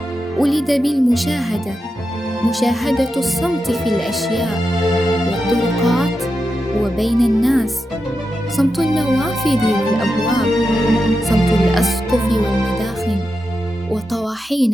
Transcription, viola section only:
0.00 0.89 A3 medium
0.00 0.89 F4 medium
1.97 2.78 C5 medium
2.81 4.46 A#4 medium
4.49 5.34 A4 loud
5.34 6.19 A#4 loud
6.19 6.98 G4 medium
7.05 7.31 G4 medium
7.33 7.62 A4 medium
7.62 7.91 A#4 medium
7.91 8.71 B4 medium
8.76 10.39 C5 loud
10.42 10.69 A#4 loud
10.69 10.97 A4 loud
10.97 11.24 A#4 loud
11.24 12.08 A4 loud
12.09 12.96 C5 loud
12.95 14.23 A4 medium

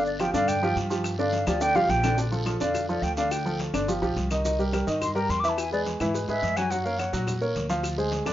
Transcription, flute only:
0.06 0.22 D5 medium
0.20 0.34 G5 loud
0.34 0.50 F5 loud
0.48 0.76 G5 loud
1.19 1.49 F5 medium
1.47 1.63 D5 loud
1.61 1.77 G5 loud
1.76 1.91 F5 loud
1.90 2.18 G5 loud
2.60 2.87 F5 medium
2.89 3.04 D5 medium
3.03 3.16 G5 loud
3.17 3.33 F5 loud
3.31 3.60 G5 medium
5.02 5.15 C6 loud
5.16 5.32 A#5 loud
5.30 5.42 C6 loud
5.40 5.51 D6 loud
5.49 5.60 A5 medium
5.59 5.72 G#5 medium
5.73 5.81 D5 medium
6.29 6.58 E5 medium
6.57 6.72 G#5 loud
6.71 6.86 F#5 medium
6.84 7.00 F5 medium
6.98 7.13 F#5 medium

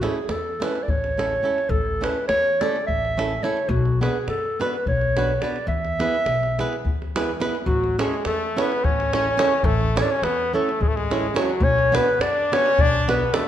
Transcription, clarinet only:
0.05 0.33 G#4 medium
0.32 0.65 A4 medium
0.64 0.85 B4 medium
0.83 0.92 D5 medium
0.90 1.71 C#5 medium
1.70 2.05 A4 loud
2.03 2.27 B4 medium
2.28 2.62 C#5 loud
2.61 2.86 D5 medium
2.87 3.45 E5 loud
3.44 3.71 C#5 medium
3.69 4.01 F#4 medium
4.02 4.26 G#4 medium
4.29 4.62 A4 medium
4.61 4.87 B4 medium
4.88 5.43 C#5 medium
5.42 5.67 D5 medium
5.68 7.11 E5 loud
7.66 7.96 F#4 medium
8.00 8.23 G#4 medium
8.26 8.61 A4 medium
8.60 8.86 B4 medium
8.85 9.67 C#5 medium
9.65 10.00 A4 medium
9.99 10.04 C#5 medium
10.03 10.12 D5 medium
10.11 10.25 C#5 medium
10.23 10.54 B4 loud
10.54 10.83 A4 loud
10.82 10.90 G#4 medium
10.89 10.98 A4 medium
10.97 11.36 G#4 medium
11.38 11.65 F#4 loud
11.64 11.95 C#5 loud
11.96 12.23 B4 loud
12.21 12.55 D5 loud
12.54 12.82 C#5 loud
12.81 13.09 D5 loud
13.09 13.35 B4 medium
13.34 13.48 A4 medium

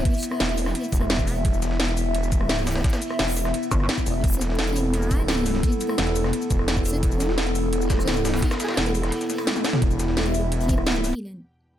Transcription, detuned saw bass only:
0.40 0.74 E1 loud
0.92 1.43 E1 loud
1.45 2.45 E1 loud
2.45 2.67 D1 loud
2.67 2.83 C1 loud
3.19 3.53 E1 loud
4.06 4.22 E1 loud
4.24 5.24 E1 loud
5.24 5.46 D1 loud
5.46 5.62 C1 loud
5.98 6.32 E1 loud
6.51 7.01 E1 loud
7.03 8.03 E1 medium
8.03 8.25 D1 medium
8.25 8.41 C1 medium
8.77 9.11 E1 loud
9.82 10.82 E1 loud
10.82 11.04 D1 loud
11.04 11.16 C1 loud

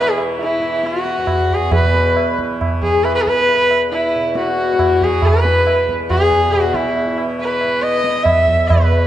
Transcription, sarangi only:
0.00 0.11 B4 medium
0.10 0.19 G#4 medium
0.41 0.88 E4 medium
0.86 1.55 F#4 medium
1.54 1.74 G#4 medium
1.74 2.35 B4 medium
2.83 3.05 G#4 medium
3.04 3.14 B4 medium
3.15 3.23 B4 medium
3.21 3.30 G#4 medium
3.28 3.81 B4 loud
3.92 4.33 E4 medium
4.37 5.05 F#4 medium
5.03 5.28 G#4 medium
5.26 5.90 B4 medium
6.10 6.53 G#4 loud
6.52 6.76 F#4 medium
6.74 7.19 E4 medium
7.41 7.84 B4 medium
7.82 8.25 D#5 medium
8.23 8.69 E5 medium
8.68 9.06 B4 medium

